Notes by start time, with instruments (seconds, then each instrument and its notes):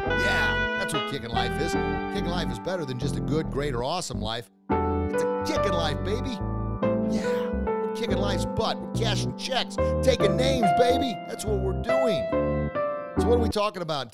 0.03 analog synth bass F#1, grand piano B3 E4 G#4
0.10 tenor saxophone B4
0.14 grand piano A3
0.75 analog synth bass E1
0.94 tenor saxophone G#4
1.17 analog synth bass E1
1.33 analog synth bass E1, tenor saxophone G4
1.72 analog synth bass E1, grand piano G3 D4 A4 F#5
2.02 analog synth bass F#1
2.17 analog synth bass F#1
3.02 analog synth bass F1
3.44 analog synth bass E1
4.14 analog synth bass G1
4.69 analog synth bass E1, grand piano G3 D4 F#4 A4
5.13 grand piano B4
5.41 analog synth bass F#1
5.56 analog synth bass F#1, grand piano D5
6.40 analog synth bass A1
6.82 analog synth bass A1, grand piano G3 A3 C4 C5
7.24 grand piano B4
7.53 analog synth bass C2
7.67 grand piano A4
8.08 analog synth bass A1, grand piano G3 B3 C4
8.79 analog synth bass B1
8.94 analog synth bass B1
9.78 analog synth bass D#2, grand piano C5
10.20 analog synth bass D2, grand piano F3 C4 E4 D5
10.63 grand piano F5
10.90 analog synth bass E2
11.47 analog synth bass C2
11.89 grand piano E5
12.17 analog synth bass D2
12.32 analog synth bass D2, grand piano C5
12.75 grand piano D5
13.16 analog synth bass E2, grand piano G3 D4 F#4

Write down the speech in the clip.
Yeah, that's what kicking life is. Kicking life is better than just a good, great, or awesome life. It's a kicking life, baby. Yeah, we're kicking life's butt. We're cashing checks, taking names, baby. That's what we're doing. So, what are we talking about?